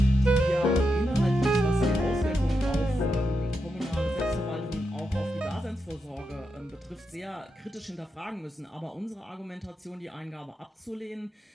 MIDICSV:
0, 0, Header, 1, 6, 480
1, 0, Start_track
1, 0, Tempo, 395517
1, 925, Time_signature, 3, 2, 24, 8
1, 13040, End_track
2, 0, Start_track
2, 0, Title_t, "Alto saxophone"
2, 0, Program_c, 0, 65
2, 318, Note_on_c, 0, 71, 94
2, 481, Note_on_c, 0, 72, 97
2, 500, Note_off_c, 0, 71, 0
2, 775, Note_off_c, 0, 72, 0
2, 782, Note_on_c, 0, 70, 90
2, 976, Note_on_c, 0, 68, 81
2, 995, Note_off_c, 0, 70, 0
2, 1270, Note_off_c, 0, 68, 0
2, 1289, Note_on_c, 0, 60, 62
2, 1450, Note_on_c, 0, 65, 72
2, 1468, Note_off_c, 0, 60, 0
2, 1747, Note_off_c, 0, 65, 0
2, 1761, Note_on_c, 0, 68, 100
2, 1957, Note_on_c, 0, 67, 85
2, 1975, Note_off_c, 0, 68, 0
2, 2242, Note_on_c, 0, 63, 82
2, 2260, Note_off_c, 0, 67, 0
2, 2429, Note_on_c, 0, 65, 99
2, 2447, Note_off_c, 0, 63, 0
2, 2708, Note_off_c, 0, 65, 0
2, 2715, Note_on_c, 0, 63, 76
2, 2892, Note_on_c, 0, 60, 66
2, 2910, Note_off_c, 0, 63, 0
2, 3178, Note_off_c, 0, 60, 0
2, 3186, Note_on_c, 0, 61, 81
2, 3771, Note_off_c, 0, 61, 0
2, 4814, Note_on_c, 0, 72, 83
2, 5088, Note_off_c, 0, 72, 0
2, 5112, Note_on_c, 0, 75, 105
2, 5248, Note_off_c, 0, 75, 0
2, 6249, Note_on_c, 0, 72, 83
2, 6526, Note_off_c, 0, 72, 0
2, 6564, Note_on_c, 0, 75, 98
2, 6648, Note_off_c, 0, 75, 0
2, 7509, Note_on_c, 0, 67, 86
2, 7685, Note_on_c, 0, 68, 89
2, 7703, Note_off_c, 0, 67, 0
2, 7985, Note_off_c, 0, 68, 0
2, 8002, Note_on_c, 0, 70, 87
2, 8177, Note_on_c, 0, 72, 91
2, 8195, Note_off_c, 0, 70, 0
2, 8470, Note_off_c, 0, 72, 0
2, 8476, Note_on_c, 0, 73, 85
2, 8639, Note_on_c, 0, 75, 83
2, 8657, Note_off_c, 0, 73, 0
2, 8937, Note_on_c, 0, 77, 103
2, 8955, Note_off_c, 0, 75, 0
2, 9115, Note_on_c, 0, 79, 116
2, 9134, Note_off_c, 0, 77, 0
2, 9401, Note_off_c, 0, 79, 0
2, 9408, Note_on_c, 0, 75, 93
2, 9578, Note_on_c, 0, 77, 93
2, 9596, Note_off_c, 0, 75, 0
2, 9894, Note_on_c, 0, 73, 80
2, 9913, Note_off_c, 0, 77, 0
2, 10081, Note_on_c, 0, 70, 75
2, 10099, Note_off_c, 0, 73, 0
2, 10362, Note_off_c, 0, 70, 0
2, 10370, Note_on_c, 0, 65, 88
2, 10516, Note_off_c, 0, 65, 0
2, 10556, Note_on_c, 0, 67, 81
2, 10738, Note_off_c, 0, 67, 0
2, 13040, End_track
3, 0, Start_track
3, 0, Title_t, "Grand piano"
3, 0, Program_c, 1, 0
3, 764, Note_on_c, 1, 55, 76
3, 769, Note_on_c, 1, 60, 68
3, 776, Note_on_c, 1, 65, 77
3, 783, Note_on_c, 1, 70, 74
3, 785, Note_on_c, 1, 73, 80
3, 908, Note_off_c, 1, 55, 0
3, 911, Note_off_c, 1, 60, 0
3, 914, Note_off_c, 1, 65, 0
3, 917, Note_off_c, 1, 70, 0
3, 919, Note_off_c, 1, 73, 0
3, 2189, Note_on_c, 1, 56, 73
3, 2195, Note_on_c, 1, 61, 66
3, 2202, Note_on_c, 1, 67, 61
3, 2205, Note_on_c, 1, 72, 62
3, 2209, Note_on_c, 1, 75, 83
3, 2805, Note_off_c, 1, 56, 0
3, 2808, Note_off_c, 1, 61, 0
3, 2811, Note_off_c, 1, 67, 0
3, 2813, Note_off_c, 1, 72, 0
3, 2815, Note_off_c, 1, 75, 0
3, 3627, Note_on_c, 1, 53, 67
3, 3633, Note_on_c, 1, 58, 67
3, 3643, Note_on_c, 1, 63, 67
3, 3645, Note_on_c, 1, 68, 63
3, 3649, Note_on_c, 1, 72, 79
3, 4244, Note_off_c, 1, 53, 0
3, 4247, Note_off_c, 1, 58, 0
3, 4252, Note_off_c, 1, 63, 0
3, 4252, Note_off_c, 1, 68, 0
3, 4255, Note_off_c, 1, 72, 0
3, 5078, Note_on_c, 1, 58, 68
3, 5080, Note_on_c, 1, 53, 79
3, 5089, Note_on_c, 1, 63, 72
3, 5095, Note_on_c, 1, 68, 77
3, 5099, Note_on_c, 1, 72, 84
3, 5689, Note_off_c, 1, 58, 0
3, 5690, Note_off_c, 1, 53, 0
3, 5694, Note_off_c, 1, 63, 0
3, 5698, Note_off_c, 1, 68, 0
3, 5700, Note_off_c, 1, 72, 0
3, 8910, Note_on_c, 1, 60, 68
3, 8912, Note_on_c, 1, 55, 69
3, 8916, Note_on_c, 1, 65, 69
3, 8929, Note_on_c, 1, 70, 61
3, 8937, Note_on_c, 1, 73, 80
3, 9061, Note_off_c, 1, 60, 0
3, 9062, Note_off_c, 1, 55, 0
3, 9064, Note_off_c, 1, 65, 0
3, 9071, Note_off_c, 1, 70, 0
3, 9074, Note_off_c, 1, 73, 0
3, 9564, Note_on_c, 1, 53, 56
3, 9567, Note_on_c, 1, 58, 51
3, 9570, Note_on_c, 1, 63, 52
3, 9582, Note_on_c, 1, 72, 66
3, 9583, Note_on_c, 1, 68, 53
3, 9852, Note_off_c, 1, 53, 0
3, 9854, Note_off_c, 1, 58, 0
3, 9855, Note_off_c, 1, 63, 0
3, 9861, Note_off_c, 1, 68, 0
3, 9861, Note_off_c, 1, 72, 0
3, 10841, Note_on_c, 1, 53, 64
3, 10847, Note_on_c, 1, 58, 57
3, 10861, Note_on_c, 1, 63, 60
3, 10861, Note_on_c, 1, 68, 68
3, 10866, Note_on_c, 1, 72, 75
3, 10987, Note_off_c, 1, 53, 0
3, 10990, Note_off_c, 1, 58, 0
3, 10997, Note_off_c, 1, 63, 0
3, 10997, Note_off_c, 1, 68, 0
3, 11000, Note_off_c, 1, 72, 0
3, 13040, End_track
4, 0, Start_track
4, 0, Title_t, "Upright bass"
4, 0, Program_c, 2, 32
4, 0, Note_on_c, 2, 36, 79
4, 424, Note_off_c, 2, 36, 0
4, 436, Note_on_c, 2, 39, 86
4, 901, Note_off_c, 2, 39, 0
4, 909, Note_on_c, 2, 37, 81
4, 1379, Note_off_c, 2, 37, 0
4, 1386, Note_on_c, 2, 36, 78
4, 1860, Note_off_c, 2, 36, 0
4, 1871, Note_on_c, 2, 34, 91
4, 2343, Note_off_c, 2, 34, 0
4, 2355, Note_on_c, 2, 29, 70
4, 2656, Note_off_c, 2, 29, 0
4, 2836, Note_on_c, 2, 31, 82
4, 3306, Note_off_c, 2, 31, 0
4, 3322, Note_on_c, 2, 32, 88
4, 3788, Note_off_c, 2, 32, 0
4, 3798, Note_on_c, 2, 34, 78
4, 4267, Note_off_c, 2, 34, 0
4, 4285, Note_on_c, 2, 37, 73
4, 4750, Note_off_c, 2, 37, 0
4, 4758, Note_on_c, 2, 39, 86
4, 4918, Note_off_c, 2, 39, 0
4, 4918, Note_on_c, 2, 37, 50
4, 5068, Note_off_c, 2, 37, 0
4, 5075, Note_on_c, 2, 34, 52
4, 5228, Note_off_c, 2, 34, 0
4, 5239, Note_on_c, 2, 46, 73
4, 5707, Note_off_c, 2, 46, 0
4, 5723, Note_on_c, 2, 44, 85
4, 6189, Note_off_c, 2, 44, 0
4, 6203, Note_on_c, 2, 43, 87
4, 6669, Note_off_c, 2, 43, 0
4, 6683, Note_on_c, 2, 41, 76
4, 7141, Note_off_c, 2, 41, 0
4, 7149, Note_on_c, 2, 39, 88
4, 7453, Note_off_c, 2, 39, 0
4, 7637, Note_on_c, 2, 37, 79
4, 8106, Note_off_c, 2, 37, 0
4, 8113, Note_on_c, 2, 34, 78
4, 8584, Note_off_c, 2, 34, 0
4, 8591, Note_on_c, 2, 32, 89
4, 9063, Note_off_c, 2, 32, 0
4, 9068, Note_on_c, 2, 36, 93
4, 9542, Note_off_c, 2, 36, 0
4, 9553, Note_on_c, 2, 37, 81
4, 10024, Note_off_c, 2, 37, 0
4, 10030, Note_on_c, 2, 39, 79
4, 10503, Note_off_c, 2, 39, 0
4, 10513, Note_on_c, 2, 41, 85
4, 10816, Note_off_c, 2, 41, 0
4, 13040, End_track
5, 0, Start_track
5, 0, Title_t, "Muted upright bass strokes"
5, 2685, Note_on_c, 9, 29, 40
5, 2807, Note_off_c, 9, 29, 0
5, 7482, Note_on_c, 9, 29, 34
5, 7604, Note_off_c, 9, 29, 0
5, 13040, End_track
6, 0, Start_track
6, 0, Title_t, "Drums"
6, 440, Note_on_c, 9, 51, 58
6, 561, Note_off_c, 9, 51, 0
6, 919, Note_on_c, 9, 51, 58
6, 1041, Note_off_c, 9, 51, 0
6, 1403, Note_on_c, 9, 44, 48
6, 1403, Note_on_c, 9, 51, 58
6, 1524, Note_off_c, 9, 44, 0
6, 1524, Note_off_c, 9, 51, 0
6, 1721, Note_on_c, 9, 38, 51
6, 1843, Note_off_c, 9, 38, 0
6, 1878, Note_on_c, 9, 51, 63
6, 1999, Note_off_c, 9, 51, 0
6, 2207, Note_on_c, 9, 38, 54
6, 2328, Note_off_c, 9, 38, 0
6, 2364, Note_on_c, 9, 51, 64
6, 2486, Note_off_c, 9, 51, 0
6, 2691, Note_on_c, 9, 36, 55
6, 2813, Note_off_c, 9, 36, 0
6, 2848, Note_on_c, 9, 44, 53
6, 2848, Note_on_c, 9, 51, 54
6, 2970, Note_off_c, 9, 44, 0
6, 2970, Note_off_c, 9, 51, 0
6, 3013, Note_on_c, 9, 38, 30
6, 3135, Note_off_c, 9, 38, 0
6, 3165, Note_on_c, 9, 51, 43
6, 3171, Note_on_c, 9, 38, 40
6, 3287, Note_off_c, 9, 51, 0
6, 3292, Note_off_c, 9, 38, 0
6, 3323, Note_on_c, 9, 51, 59
6, 3444, Note_off_c, 9, 51, 0
6, 3802, Note_on_c, 9, 51, 51
6, 3924, Note_off_c, 9, 51, 0
6, 4285, Note_on_c, 9, 44, 54
6, 4285, Note_on_c, 9, 51, 55
6, 4407, Note_off_c, 9, 44, 0
6, 4407, Note_off_c, 9, 51, 0
6, 4614, Note_on_c, 9, 38, 59
6, 4735, Note_off_c, 9, 38, 0
6, 4771, Note_on_c, 9, 51, 60
6, 4893, Note_off_c, 9, 51, 0
6, 5091, Note_on_c, 9, 51, 45
6, 5212, Note_off_c, 9, 51, 0
6, 5249, Note_on_c, 9, 51, 52
6, 5370, Note_off_c, 9, 51, 0
6, 5729, Note_on_c, 9, 44, 51
6, 5729, Note_on_c, 9, 51, 65
6, 5850, Note_off_c, 9, 44, 0
6, 5850, Note_off_c, 9, 51, 0
6, 6050, Note_on_c, 9, 51, 42
6, 6172, Note_off_c, 9, 51, 0
6, 6209, Note_on_c, 9, 51, 56
6, 6330, Note_off_c, 9, 51, 0
6, 6683, Note_on_c, 9, 51, 60
6, 6804, Note_off_c, 9, 51, 0
6, 7164, Note_on_c, 9, 44, 47
6, 7164, Note_on_c, 9, 51, 60
6, 7285, Note_off_c, 9, 44, 0
6, 7285, Note_off_c, 9, 51, 0
6, 7482, Note_on_c, 9, 51, 64
6, 7486, Note_on_c, 9, 36, 50
6, 7604, Note_off_c, 9, 51, 0
6, 7607, Note_off_c, 9, 36, 0
6, 7640, Note_on_c, 9, 44, 68
6, 7761, Note_off_c, 9, 44, 0
6, 7958, Note_on_c, 9, 51, 39
6, 8080, Note_off_c, 9, 51, 0
6, 8122, Note_on_c, 9, 51, 57
6, 8243, Note_off_c, 9, 51, 0
6, 8444, Note_on_c, 9, 38, 49
6, 8565, Note_off_c, 9, 38, 0
6, 8600, Note_on_c, 9, 44, 44
6, 8600, Note_on_c, 9, 51, 65
6, 8722, Note_off_c, 9, 44, 0
6, 8722, Note_off_c, 9, 51, 0
6, 8924, Note_on_c, 9, 51, 44
6, 9045, Note_off_c, 9, 51, 0
6, 9080, Note_on_c, 9, 51, 53
6, 9202, Note_off_c, 9, 51, 0
6, 9561, Note_on_c, 9, 51, 60
6, 9682, Note_off_c, 9, 51, 0
6, 10041, Note_on_c, 9, 44, 58
6, 10041, Note_on_c, 9, 51, 62
6, 10163, Note_off_c, 9, 44, 0
6, 10163, Note_off_c, 9, 51, 0
6, 10366, Note_on_c, 9, 38, 46
6, 10488, Note_off_c, 9, 38, 0
6, 10526, Note_on_c, 9, 44, 55
6, 10526, Note_on_c, 9, 51, 64
6, 10647, Note_off_c, 9, 44, 0
6, 10647, Note_off_c, 9, 51, 0
6, 10843, Note_on_c, 9, 51, 41
6, 10850, Note_on_c, 9, 36, 60
6, 10964, Note_off_c, 9, 51, 0
6, 10972, Note_off_c, 9, 36, 0
6, 13040, End_track
0, 0, End_of_file